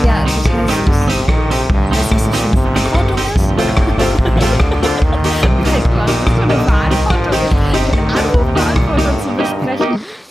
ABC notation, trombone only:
X:1
M:4/4
L:1/16
Q:"Swing" 1/4=144
K:Cdor
V:1 name="Trombone" clef=bass
E,2 E,2 F,2 E,2 D,2 C,2 E,2 C,2 | G,,2 A,,4 B,,2 C,6 z2 | G,,2 A,,4 C,2 C,2 C,2 D,2 D,2 | E,4 C,2 B,,8 D,2 |
E,4 F,2 E,2 D,2 C,2 E,2 D,2 | C,2 B,,3- B,,/2 B,,/2 A,,2 G,,6 z2 |]